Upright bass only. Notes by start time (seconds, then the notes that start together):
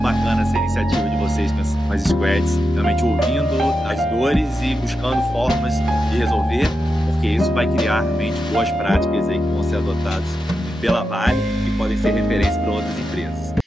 Already playing: F1
0.92 D2
2.05 D#2
4.33 A#1
5.47 D2
6.62 D#2
8.93 D#2
10.87 muted upright bass stroke
11.27 G#1
12.42 D#2
13.57 C2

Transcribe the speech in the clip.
bacana essa iniciativa de vocês com as, com as squads, realmente ouvindo as dores e buscando formas de resolver porque isso vai criar realmente boas práticas aí que vão ser adotadas né, pela Vale que podem ser referência para outras empresas.